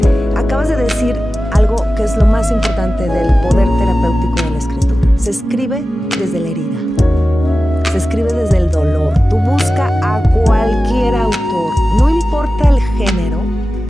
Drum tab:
HH |x---x-xxx---x---|x---x-x-x---x---|x---x-xxx---x---|x---x-xxx---x---|
CP |----x-------x---|----x-------x---|----x-------x---|----x-------x---|
BD |o------o--o----o|o------o--------|o------o--o----o|o------o--o-----|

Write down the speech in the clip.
Acabas de decir algo que es lo más importante del poder terapéutico de la escritura. Se escribe desde la herida. Se escribe desde el dolor. Tú busca a cualquier autor, no importa el género,